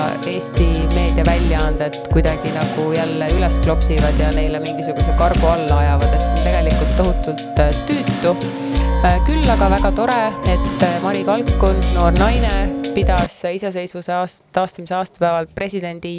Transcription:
Already playing: A#2 A#3 C#4 A#4 C5 F5
0.22 A#4, closed hi-hat
0.54 A#1 A#2 A#3 A#4, kick, closed hi-hat
0.58 F#4 D#5
0.74 C5, closed hi-hat
0.91 open hi-hat
1.09 closed hi-hat
1.24 F5, snare, closed hi-hat
1.44 snare
1.58 F1 A#4, closed hi-hat
1.92 A#4, closed hi-hat
2.10 C5, kick
2.25 A#2 A#3 F#4, closed hi-hat
2.32 F5
2.46 snare
2.60 F5, snare, closed hi-hat
2.94 A#4, snare, closed hi-hat
3.27 A#1 A#2 A#3 A#4, closed hi-hat
3.32 F#4 D#5
3.47 C5
3.63 kick, closed hi-hat
3.97 F5, snare, closed hi-hat
4.17 snare
4.31 F1 A#4 D#5, closed hi-hat
4.64 A#4 F5, closed hi-hat
4.82 C5
4.96 A#1 A#2 A#3, kick, closed hi-hat
5.01 F#4 F5
5.19 snare
5.33 A#1 F5, snare, closed hi-hat
5.67 D#2 A#4 F#5, closed hi-hat
6.00 A#1 A#2 A#3 C#4 A#4 F5, kick, closed hi-hat, shaker
6.04 C#4 C5
6.19 C5, closed hi-hat, shaker
6.36 D#5, open hi-hat, shaker
6.53 closed hi-hat, shaker
6.69 F5, snare, closed hi-hat, shaker
6.87 snare, triangle, shaker
7.03 F1 A#4, closed hi-hat, triangle, shaker
7.08 F5
7.21 shaker
7.37 A#4, closed hi-hat, shaker
7.56 C5, kick
7.70 A#2 A#3, closed hi-hat, shaker
7.75 C#4
7.90 snare, shaker
8.06 F5 A#5, snare, closed hi-hat, shaker
8.24 triangle
8.40 A#4 A5, snare, closed hi-hat, shaker
8.58 shaker
8.72 A#1 A#2 A#3 A#4, closed hi-hat, shaker
8.77 C#4 C5 A#5
8.92 C5, shaker
9.08 kick, closed hi-hat, shaker
9.27 shaker
9.43 F5, snare, closed hi-hat, shaker
9.60 snare, triangle, shaker
9.76 F1 A#4 C6, closed hi-hat, triangle, shaker
9.94 shaker
10.11 A#4, closed hi-hat, shaker
10.29 C5
10.43 A#2 A#3, kick, closed hi-hat, shaker
10.47 C#4
10.62 snare, shaker
10.79 F5, snare, closed hi-hat, shaker
11.12 A#4, closed hi-hat, triangle, shaker
11.31 shaker
11.46 A#1 A#2 A#3 A#4, kick, closed hi-hat, shaker
11.51 F#4 D#5
11.65 C5, closed hi-hat, shaker
11.80 open hi-hat, shaker
11.99 closed hi-hat, shaker
12.15 F5, snare, closed hi-hat, shaker
12.33 snare, triangle, shaker
12.49 F1 A#4, closed hi-hat, triangle, shaker
12.67 shaker
12.84 A#4, closed hi-hat, shaker
13.01 C5, kick
13.15 A#2 A#3, closed hi-hat, shaker
13.19 F#4 F5, snare

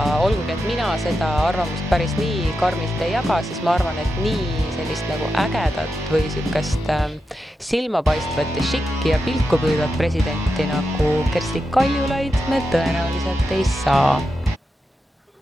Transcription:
Already playing: G#1 E3 G#3 B3 E4
0.05 E2 B2, snare, closed hi-hat
0.32 E2 B2 E3, kick, snare, closed hi-hat
0.57 A1 A2 E3 A3 C#4 E4, closed hi-hat
0.84 A2 E3 A3, closed hi-hat
1.11 A2 E3, snare, closed hi-hat
1.38 G1 G2 D3 G3 B3 D4, kick, closed hi-hat
1.64 G2 D3 G3, closed hi-hat
1.92 D2 G2 D3, kick, closed hi-hat
2.18 G2 D3, snare, closed hi-hat
2.45 A1 A2 E3 A3 C#4 E4, kick, closed hi-hat
2.71 A2 E3, closed hi-hat
2.97 A2 E3 A3, closed hi-hat
3.24 A2 E3, snare, closed hi-hat
3.50 A2 E3, closed hi-hat
3.78 E1 E2 B2 E3 G#3 B3 E4, kick, closed hi-hat
4.04 G#1 E2 B2, kick, closed hi-hat
4.32 E2 B2, snare, closed hi-hat
4.59 E1 E2 B2 E3, kick, closed hi-hat
4.85 A1 A2 E3 A3 C#4 E4, closed hi-hat
5.12 A2 E3 A3, closed hi-hat
5.38 A2 E3, snare, closed hi-hat
5.65 G1 G2 D3 G3 B3 D4, kick, closed hi-hat
5.92 G2 D3 G3, closed hi-hat
6.19 G1 G2 D3, kick, closed hi-hat
6.45 G2 D3, snare, closed hi-hat
6.71 A1 A2 E3 A3, kick, closed hi-hat
6.99 kick, crash
8.06 E1 E2, kick, crash
8.33 ride
8.46 snare
8.59 C#2 C#3, snare, ride
8.86 ride
9.13 E1 E2, kick, ride
9.39 B1 B2, kick, ride
9.66 E1 E2, snare, ride
9.92 E1 E2, ride
10.19 G#1 G#2, kick, ride
10.46 F#1 F#2, kick, ride
10.60 snare
10.73 snare, ride
10.99 E1 E2, kick, ride
11.25 A1 A2, kick, ride
11.53 E1 E2, ride
11.80 C#2 C#3, snare, ride
12.06 E1 E2, ride
12.33 E1 E2, kick, ride
12.60 ride
12.73 snare
12.86 C#2 C#3, snare, ride
13.13 ride
13.39 E1 E2, kick, ride
13.66 B1 B2, kick, ride
13.93 E1 E2, snare, ride
14.19 E1 E2, ride
14.46 G#1 G#2, kick, ride

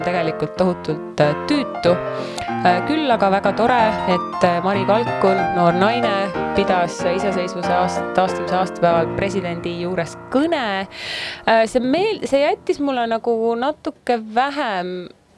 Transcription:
Already playing: C2 A4 C5 F5
0.15 A4 C5 D#5
0.24 F3 A3 F4
0.57 F2
0.89 F3 A3 F4
1.21 F2 F4 A4 C5
1.54 F3 A3 D#4 D5
1.75 F5
1.86 C3 A4 C5 D#5
2.06 D5
2.17 F3 A3 C4
2.38 F5
2.48 A#2 G5
2.68 A#4 D5 F5
2.80 F3 A#3 D4
3.11 F2
3.44 E1 E2
3.66 G5
3.78 F2 D#5 F5 A5
3.98 A#5
4.11 F3 A3 D#4 D6
4.33 F5 A5 C6
4.42 C2
4.74 B1 B2 A#5
4.95 A5
5.06 C3 D#5 F5 A5
5.27 F5
5.38 F3 A3 D#4 G5
5.59 F5
5.70 A#2 G5
5.91 F5
6.03 F3 A#3 D4 D5
6.23 C5
6.34 D#2 D#4 G4 A#4
6.55 D5
6.67 G3 A#3 C4 D#4 G4 C5
6.88 A#4
6.99 E2 G4 A#4 C#5
7.20 F5
7.31 G3 A#3 C#4 A#4 C#5 E5
7.63 F2 A#4 D5 G5
7.83 F5
7.96 F3 A#3 D4 F4 A#4 D5
8.17 A#4
8.27 F2 F4 A4 C5
8.48 D5
8.59 F3 A3 D#4 F4 A4 C5
8.90 A#1 F2 F3 A#3 D4 F4 A#4

